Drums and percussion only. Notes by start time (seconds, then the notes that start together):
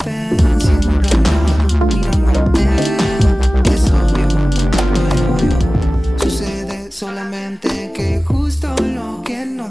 0.39 kick, closed hi-hat
0.61 closed hi-hat
0.82 closed hi-hat
1.04 closed hi-hat
1.08 closed hi-hat
1.11 closed hi-hat
1.26 snare, clap, closed hi-hat
1.48 snare, closed hi-hat
1.69 closed hi-hat
1.91 open hi-hat
2.03 closed hi-hat
2.13 kick, closed hi-hat
2.34 closed hi-hat
2.46 kick
2.56 closed hi-hat
2.78 closed hi-hat
2.82 closed hi-hat
2.85 closed hi-hat
3.00 snare, clap, closed hi-hat
3.21 kick, closed hi-hat
3.43 closed hi-hat
3.65 kick, open hi-hat
3.77 closed hi-hat
3.87 kick, closed hi-hat
4.08 closed hi-hat
4.30 closed hi-hat
4.52 closed hi-hat
4.56 closed hi-hat
4.59 closed hi-hat
4.74 snare, clap, closed hi-hat
4.95 snare, closed hi-hat
5.17 closed hi-hat
5.39 open hi-hat
5.51 closed hi-hat
5.61 kick, closed hi-hat
5.82 closed hi-hat
5.94 kick
6.04 closed hi-hat
6.26 closed hi-hat
6.30 closed hi-hat
6.33 closed hi-hat
6.47 snare, clap, closed hi-hat
6.69 kick, closed hi-hat
6.91 closed hi-hat
7.13 kick, open hi-hat
7.25 closed hi-hat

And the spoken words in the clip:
ven, siempre al lado, mirándome. Es obvio, no hay odio. Sucede solamente que justo lo que no